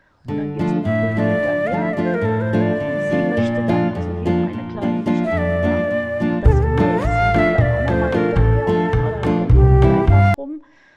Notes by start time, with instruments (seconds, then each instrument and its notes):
0.28 nylon-string guitar D3
0.59 nylon-string guitar F3 A3 D4 F4
0.84 nylon-string guitar A2, ney E5
1.12 ney E5
1.17 nylon-string guitar F3 A3 D4 F4, ney D5
1.43 nylon-string guitar D3
1.67 ney F5
1.72 nylon-string guitar F3 A3 D4 F4
1.82 ney E5
1.93 nylon-string guitar F3 A3, ney D5
1.98 nylon-string guitar D4 F4
2.04 ney C5
2.14 ney A#4
2.21 nylon-string guitar A2, ney A4
2.41 ney C5
2.53 nylon-string guitar F3 A3 D4 F4
2.61 ney D5
2.80 nylon-string guitar D3
3.11 nylon-string guitar F3 A3 D4 F4
3.37 nylon-string guitar A#2
3.68 nylon-string guitar F3 A#3 D4 F4
3.95 nylon-string guitar F2
4.26 nylon-string guitar F3 A#3 D4 F4
4.53 nylon-string guitar A#2
4.82 nylon-string guitar F3 A#3 D4 F4
5.06 nylon-string guitar F3 A#3 D4 F4
5.24 ney E5
5.31 nylon-string guitar F2
5.38 ney D5
5.63 nylon-string guitar F3 A#3 D4 F4
5.90 nylon-string guitar A#2
6.20 nylon-string guitar F3 A#3 D4 F4
6.45 upright bass D2, ney A4, darbuka dum
6.52 ney G4
6.62 ney A4, darbuka tek
6.78 nylon-string guitar F3 A3 D4 F4, darbuka tek
7.02 upright bass A1, ney F5, darbuka tek
7.19 darbuka tek
7.34 nylon-string guitar F3 A3 D4 F4, darbuka tek
7.38 ney E5
7.46 darbuka tek
7.58 upright bass D2, ney D5, darbuka dum
7.88 nylon-string guitar F3 A3 D4 F4, ney C5, darbuka tek
8.12 nylon-string guitar F3 A3 D4 F4, ney A#4, darbuka tek
8.25 darbuka tek
8.36 upright bass A1, ney A4, darbuka tek
8.53 darbuka tek
8.67 nylon-string guitar F3 A3 D4 F4
8.80 darbuka tek
8.93 upright bass D2, darbuka tek, darbuka dum
9.09 darbuka tek
9.23 nylon-string guitar F3 A3 D4 F4, darbuka tek
9.50 upright bass C2, darbuka dum
9.54 ney G4
9.66 darbuka tek
9.82 nylon-string guitar E3 G3 C4 E4, darbuka tek
10.07 upright bass G2, ney F5, darbuka tek
10.22 darbuka tek